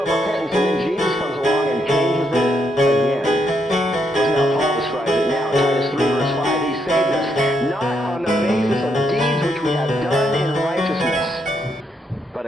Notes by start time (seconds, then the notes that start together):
0.06 E3 A4 C#5
0.52 F#3 G#4 B4
0.98 E3 F#4 A4
1.44 D#3 E4 G#4
1.89 C#3 E4 A4
2.33 B2 E4 G#4
2.77 C#3 C#5
2.81 G#4
3.24 D#3 G#4 B4
3.47 E3
3.70 F#3 F#4 A4
3.93 E3
4.14 D#3 E4 G#4
4.36 C#3
4.59 D#3 D#4 F#4
5.06 E3 E4 G#4
5.30 D#3
5.53 C#3 F#4 A4
5.98 B2 E4 G#4
6.20 C#3
6.43 D#3 D#4 F#4
6.89 E3 C#4 E4
7.12 D#3
7.36 C#3 C#5 E5
7.81 B2
8.27 G#2 B4 E5
8.48 A2
8.71 B2
8.95 C#3
9.19 D3 G#5 B5
9.42 E3
9.65 D3
9.89 B2
10.11 C#3 E5 A5
10.33 D3
10.55 E3
10.77 F#3
11.00 E3 G#5
11.06 F#5
11.13 E5 G#5
11.46 D5 F#5